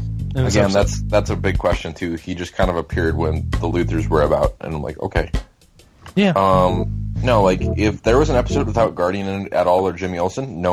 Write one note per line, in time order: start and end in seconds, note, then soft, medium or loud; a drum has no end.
0.00 0.17 A1 medium
0.19 0.35 F#1 medium
0.19 0.27 F#2 medium
0.19 0.27 C#3 medium
0.19 closed hi-hat medium
0.37 0.63 E1 medium
0.37 0.50 F#3 medium
0.37 0.50 A3 medium
0.37 0.50 E4 medium
0.37 closed hi-hat medium
0.64 0.73 F#2 medium
0.64 0.73 C#3 medium
0.64 closed hi-hat medium
0.82 1.24 G#1 loud
0.82 kick medium
0.82 closed hi-hat medium
1.10 1.18 C#3 medium
1.10 closed hi-hat medium
1.26 1.53 F#1 medium
1.26 1.40 F#3 medium
1.26 1.40 A3 medium
1.26 1.40 E4 medium
1.26 closed hi-hat medium
1.55 kick medium
1.55 closed hi-hat medium
1.72 kick loud
1.72 cross-stick loud
1.72 closed hi-hat medium
2.00 closed hi-hat medium
2.17 2.31 F#3 medium
2.17 2.31 A3 medium
2.17 2.31 E4 medium
2.17 closed hi-hat medium
2.45 closed hi-hat medium
2.62 kick loud
2.62 closed hi-hat medium
2.90 3.08 E1 medium
2.90 closed hi-hat medium
3.06 3.50 E1 medium
3.06 3.20 E3 medium
3.06 3.20 A3 medium
3.06 3.21 D4 medium
3.06 closed hi-hat medium
3.36 closed hi-hat medium
3.52 3.79 A1 medium
3.52 kick loud
3.52 cross-stick loud
3.52 closed hi-hat medium
3.80 3.98 A1 medium
3.80 closed hi-hat medium
3.98 4.25 G#1 medium
3.98 4.12 E3 medium
3.98 4.12 A3 medium
3.98 4.12 D4 medium
3.98 closed hi-hat medium
4.26 closed hi-hat medium
4.43 kick loud
4.43 closed hi-hat loud
4.71 closed hi-hat medium
4.89 5.02 E3 medium
4.89 5.02 A3 medium
4.89 5.02 D4 medium
4.89 closed hi-hat medium
5.17 kick loud
5.17 closed hi-hat medium
5.34 kick loud
5.34 cross-stick loud
5.34 closed hi-hat medium
5.61 5.70 E2 medium
5.61 5.70 B2 medium
5.61 closed hi-hat medium
5.79 5.92 E3 medium
5.79 5.93 A3 medium
5.79 5.93 D4 medium
5.79 closed hi-hat medium
6.07 6.16 E2 medium
6.07 6.16 B2 medium
6.07 closed hi-hat medium
6.52 6.69 F#1 medium
6.52 6.61 F#2 medium
6.52 6.61 C#3 medium
6.69 7.12 G#1 medium
6.69 6.82 F#3 medium
6.69 6.82 A3 medium
6.69 6.82 E4 medium
7.16 7.41 A1 medium
7.43 7.60 F#1 medium
7.43 7.51 F#2 medium
7.43 7.51 C#3 medium
7.60 7.87 E1 medium
7.60 7.73 F#3 medium
7.60 7.73 A3 medium
7.60 7.73 E4 medium
7.87 7.96 F#2 medium
7.87 7.96 C#3 medium
8.06 8.48 G#1 loud
8.33 8.41 F#2 medium
8.33 8.41 C#3 medium
8.50 8.77 F#1 medium
8.50 8.63 F#3 medium
8.50 8.64 A3 medium
8.50 8.64 E4 medium
8.78 8.87 F#2 medium
8.78 8.86 C#3 medium